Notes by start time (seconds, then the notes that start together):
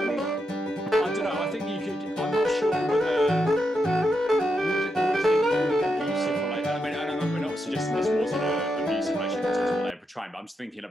0.08 D4 G4 B4
0.17 G3 D4 G4
0.21 B4
0.37 D4 G4 B4
0.48 G3 D4 G4 B4
0.66 D4 G4 B4
0.76 G3 D4 G4 B4
0.92 G4 A4 B4
0.97 D4
1.02 G3 D4 G4 B4
1.21 D4 G4 B4
1.30 G3 D4 G4 B4
1.49 D4 G4 B4
1.60 G3 D4 G4 B4
1.78 D4 G4 B4
1.88 G3 D4 G4 B4
2.06 D4 G4 B4
2.16 D3 A3 D4 F#4 A4
2.33 D4 F#4 A4
2.44 A3 D4 F#4 A4 B4
2.62 D4 F#4 A4
2.72 D3 A3 D4 F#4 A4
2.89 D4 F#4 A4
2.99 A3 D4 F#4 A4 B4
3.17 D4 F#4 A4
3.27 A2 E3 A3 C#4 E4 F#4 A4
3.44 A3 C#4 E4 A4
3.55 A3 C#4 E4 A4 B4
3.74 A3 C#4 E4 A4
3.84 A2 E3 A3 C#4 E4 F#4 A4
4.01 A3 C#4 E4 A4
4.11 A3 C#4 E4 A4 B4
4.29 A3 C#4 E4 A4
4.39 G3 D4 F#4 G4 B4
4.58 D4 G4 B4
4.68 G3 D4 G4 B4
4.86 D4 G4 B4
4.95 G3 D4 F#4 G4 B4
5.13 D4 G4 B4
5.23 G3 D4 G4 A4 B4
5.41 D4 G4 B4
5.50 D3 A3 D4 F#4 A4
5.69 D4 F#4 A4
5.79 A3 D4 F#4 A4
5.97 D4 F#4 A4
6.07 G3 D4 G4 B4
6.25 D4 G4 B4
6.35 G3 D4 G4 B4
6.53 D4 G4 B4
6.64 D3 A3 D4 F#4 A4
6.82 D4 F#4 A4
6.92 A3 D4 F#4 A4
7.10 D4 F#4 A4
7.20 A2 E3 A3 C#4 E4 A4
7.37 A3 C#4 E4 A4
7.47 A3 C#4 E4 A4
7.65 A3 C#4 E4 A4
7.75 D3 A3 D4 F#4 A4
7.93 F#3 D4 F#4 A4
8.03 A3 D4 F#4 A4
8.21 B3 D4 F#4 A4
8.30 D3 A3 D4 F#4 A4
8.48 D4 F#4 A4
8.58 A3 D4 F#4 A4
8.76 D4 F#4 A4
8.86 G3 D4 E4 G4 B4
9.04 D4 E4 G4 B4
9.14 G3 D4 G4 B4
9.32 B3 D4 G4 B4
9.42 G3 B3 D4 G4 B4
9.60 D4 G4 B4
9.71 G3 D4 G4 B4